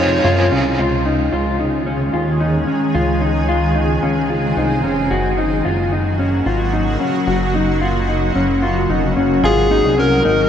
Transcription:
Already playing: F2 C3 G#3 D#4 F4 G#4 C#5
0.00 C4 F4
0.23 F#2 G#3 C4 F4
0.29 G#4
0.51 C2 C#4 F4 G#4
0.56 C4
0.79 C#2 D#3 G#3 C#4 F4 G#4
1.05 D#4
1.32 C#2 F4
1.60 D#4
1.86 C#4
2.13 D#2 F4
2.40 D#4
2.67 C#4
2.95 C#2 C4 F4
3.21 D#4
3.49 F4
3.75 D#4
4.03 C#2 C#4
4.30 F4
4.57 C2 D#4
4.84 F1 C#4
5.11 F#1 C#3 F#3 A#3 F#4
5.38 D#4
5.65 F#1 F4
5.92 D#4
6.19 C#4
6.46 G#1 F4
6.73 D#4
7.00 C#4
7.27 F#1 F#4
7.54 D#4
7.81 F4
8.09 D#4
8.35 F#1 C#4
8.62 F4
8.90 F1 D#4
9.17 F#1 C#4
9.44 G#1 C3 F#3 G#3 D#4 F4 G#4 G#5
9.71 D#4
9.85 C2
9.98 C#4 A#4
10.25 G#1 D#4

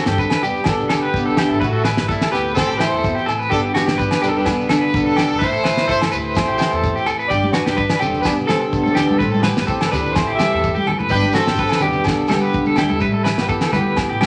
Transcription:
Already playing: G2 C4
0.00 A4
0.06 G2 G4, snare
0.18 D4 B4, kick, shekere
0.30 snare, low agogo
0.42 E1 G3 B3 D4 G4, shekere
0.56 shekere
0.64 B3 D4 A4, kick, snare, low agogo, shekere
0.80 B1, shekere
0.89 D3 B3 D4 G4 A4, snare, low agogo, shekere
1.03 B4
1.14 B1 B3, kick, shekere
1.26 A4
1.30 shekere
1.37 G3 E4 G4, snare, low agogo, shekere
1.49 G#1 A4, shekere
1.60 A1 A2 A3 F#4 B4, kick, shekere
1.73 A4
1.84 G3 E4 B4, snare, low agogo, shekere
1.97 G1, snare
2.08 G3 C4 E4 A4, kick, shekere
2.21 snare, low agogo
2.32 D2 A3 B3 E4 G4 B4, snare, shekere
2.47 shekere
2.54 C4 A4, kick, snare, low agogo
2.59 shekere
2.67 A1 G4, shekere
2.77 E3 E4 G4 C5, snare, low agogo
2.81 E4, shekere
2.91 E2 A4
3.03 B2, kick, shekere
3.15 G4, shekere
3.26 A1 A2 A4, low agogo, shekere
3.39 B4, shekere
3.50 G1 G2 G3 B3 D4 G4 A4, kick, shekere
3.74 B3 F#4 G4, snare, low agogo, shekere
3.87 G2 G4, snare
3.98 D4 B4, kick, shekere
4.11 snare, low agogo
4.22 E1 G3 D4 G4 A4 B4, snare, shekere
4.29 A4
4.37 D4 B4, shekere
4.46 B3, kick, snare, low agogo, shekere
4.59 B1, shekere
4.69 D3 D4 A4, snare, low agogo, shekere
4.81 B4
4.93 B1 B3 D4 A4, kick, shekere
5.05 A4, shekere
5.16 G4, snare, low agogo, shekere
5.28 E1 A4, shekere
5.39 A1 A2 E4 B4 C5, kick, shekere
5.53 A4, shekere
5.63 B4, snare, low agogo, shekere
5.77 G1, snare
5.88 E4 A4 C5, kick, shekere
6.01 snare, low agogo, shekere
6.12 D2 A3 E4 G4 B4 C5, shekere
6.35 C4, kick, snare, low agogo, shekere
6.47 A1 G4, shekere
6.58 E3 E4 G4, snare, low agogo, shekere
6.71 E2 A4, shekere
6.84 C4, kick, shekere
6.95 G4, shekere
7.06 E2 A4, low agogo, shekere
7.19 B4, shekere
7.28 G1 G2 G4 D5, kick, shekere
7.43 high conga
7.53 D4 F#4 B4, snare, low agogo, shekere
7.66 G2 G4, snare
7.77 D4 B4, kick, shekere
7.89 snare, low agogo
7.98 G3 C4 G4 A4, low conga, shekere
8.03 E1 D4
8.14 low conga, shekere
8.21 D4 B4, snare, low agogo
8.25 B3, kick, shekere
8.38 B1, shekere
8.46 D3 A4, snare, low agogo
8.50 C4 D4, high conga
8.60 muted clean electric guitar stroke
8.73 B1 B3, kick, shekere
8.83 A4, high conga, shekere
8.92 G4, snare
8.96 B3, low conga, low agogo, shekere
9.07 E1 A4, high conga, shekere
9.16 A4 B4
9.20 A1 A2 C4, kick, shekere
9.32 A4, high conga
9.40 B3 G4 B4, snare, low agogo
9.44 shekere
9.57 G1, snare
9.64 C4 G4 A4
9.68 E4, kick, shekere
9.81 snare, low agogo
9.87 D4 B4
9.92 D2 A3 G4 B4, snare, low conga, shekere
10.06 low conga, shekere
10.12 E4 C5, low agogo, shekere
10.16 C4, kick, snare
10.27 A1 G4, shekere
10.35 G4 E5, shekere
10.39 E3 E4, snare, high conga, low agogo
10.52 E2 A4
10.64 kick, shekere
10.75 G4, high conga, shekere
10.87 F#1 A4, low conga, low agogo
10.99 B4, high conga, shekere
11.09 G1 G2 D4 G4 B4, kick, shekere
11.23 high conga
11.32 C4 F#4 A4, snare, low agogo, shekere
11.47 G2 G4, snare
11.56 B4, kick, shekere
11.69 snare, low agogo
11.80 E1 G3 B3 D4 G4, low conga, shekere
11.92 low conga, shekere
12.04 B3 D4 A4, kick, snare, low agogo, shekere
12.18 B1, shekere
12.28 D3 B3 D4 G4 A4, snare, high conga, low agogo, shekere
12.42 B4
12.53 B1, kick, shekere
12.65 A4, high conga, shekere
12.76 G2 G3 E4 G4, snare, low conga, low agogo, shekere
12.89 E2 A4, high conga, shekere
13.00 A1 B4, muted steel-string acoustic guitar stroke, kick, shekere
13.12 A4, high conga
13.24 B4, snare, low agogo, shekere
13.38 G1 B3 G4, snare, shekere
13.49 E4 A4, kick, shekere
13.61 snare, low agogo, shekere
13.72 D2 A3 B3 E4 G4 B4, snare, high conga, low conga, shekere
13.97 kick, snare, low agogo, shekere
14.09 A1 G4
14.21 E3 E4 G4, snare, high conga, low agogo, shekere

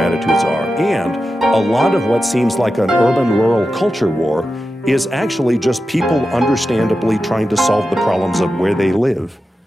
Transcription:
Already playing: A#2 G4 A#4 C#5 G5
0.28 G3 G4 A#4 G5
0.66 A#3
1.04 C#4
1.41 A#3 A#4 C#5 G5 A#5
1.79 C#4 G4 A#4 G5
2.16 A#3
2.53 G3
2.89 C3 F4 C5 F5
3.28 G3
3.66 C4
4.05 G3
4.43 C3
4.83 G3
5.21 E4
5.62 G4
6.01 F2 G#4 C5 F5 G#5
6.40 C3 G#4 C5 G#5
6.79 F3
7.20 G#3
7.57 C4 C5 F5 G#5 C6
7.95 G#3 A#4 F5 A#5
8.34 F3
8.73 C3

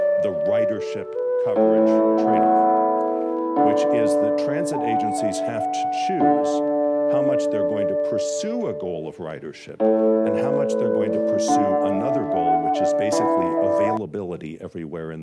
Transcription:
Already playing: F#3 D5
0.32 D5
0.76 A4
1.15 B4
1.50 B4
1.56 A2 A4
1.77 E3
1.98 A3
2.17 B3
2.37 E4
3.56 D3 D5
4.73 A5
4.79 F#5
5.18 E5
5.60 F#5
6.20 D3 D5
9.80 A2
9.84 A4
10.25 B4
10.68 B4
11.09 D5
11.48 D3
11.52 D5
11.93 E5
12.34 F#5
12.75 D5
13.12 E3
13.17 E5 F#5
13.29 E5
13.58 D5
13.87 F#5

